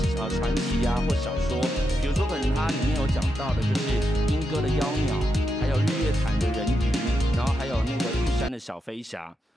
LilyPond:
<<
  \new Staff \with { instrumentName = "Analog synth lead" } { \time 4/4 \key aes \mixolydian \tempo 4 = 113 bes'8 bes'4. des''4 c''8 r8 | aes'8 r2 r8 aes'4~ | aes'8 ges'4. ees'8 r8 c'8 r8 | f'8 r2 r8 f'4 | }
  \new Staff \with { instrumentName = "Overdriven electric guitar" } { \time 4/4 \key aes \mixolydian ees'16 ees''16 ges'16 ees'16 ges'16 ees'16 bes'16 ees''16 ees'16 ees''16 ges'16 ees'16 ges'16 ees'16 bes'16 ees''16 | aes16 aes'16 c'16 aes16 c'16 aes16 ees'16 aes'16 aes16 aes'16 c'16 aes16 c'16 aes16 ees'16 aes'16 | aes16 aes'16 c'16 aes16 c'16 aes16 ees'16 aes'16 aes16 aes'16 c'16 aes16 c'16 aes16 ees'16 aes'16 | bes16 bes'16 des'16 bes16 des'16 bes16 f'16 bes'16 bes16 bes'16 des'16 bes16 des'16 bes16 f'16 bes'16 | }
  \new Staff \with { instrumentName = "Analog synth pad" } { \clef bass \time 4/4 \key aes \mixolydian << { ees'1~ | ees'1~ | ees'1 | f'1 | } \\ { <des ges bes>1 | <c ees aes>1~ | <c ees aes>1 | <des bes>1 | } >> }
  \new Staff \with { instrumentName = "Analog synth bass" } { \clef bass \time 4/4 \key aes \mixolydian r8 ees,,16 ees,,16 r16 ees,,16 ees,,16 ees,,16 r8 ees,,16 ees,16 r16 ees,,16 ees,,16 ees,,16 | r8 aes,,16 aes,,16 r16 aes,,16 aes,,16 aes,,16 r8 aes,,16 aes,16 r16 aes,,16 aes,,16 aes,,16 | r8 aes,,16 aes,,16 r16 aes,,16 aes,,16 aes,,16 r8 aes,,16 aes,16 r16 aes,,16 aes,,16 aes,,16 | r8 bes,,16 bes,,16 r16 bes,,16 bes,,16 bes,,16 r8 bes,,16 bes,16 r16 bes,,16 bes,,16 bes,,16 | }
  \new DrumStaff \with { instrumentName = "Drums" } \drummode { \time 4/4 <hh bd>16 hh16 hh16 hh16 <hh sn>16 hh16 hh16 hh16 <hh bd>16 hh8 hh16 <hh sn>16 hh16 hho16 hh16 | <hh bd>16 hh16 hh16 hh16 <hh sn>16 hh16 hh16 <hh bd>16 <hh bd>16 hh16 bd16 hh16 <hh sn>16 hh16 hho16 hh16 | <hh bd>16 hh16 hh16 hh16 <hh sn>16 hh16 hh16 hh16 <hh bd>16 hh8 hh16 <hh sn>16 hh16 hho16 hh16 | <hh bd>16 hh16 hh16 hh16 <hh sn>16 hh16 hh16 <hh bd>16 <hh bd>16 hh16 bd16 hh16 <hh sn>16 hh16 hho16 hh16 | }
>>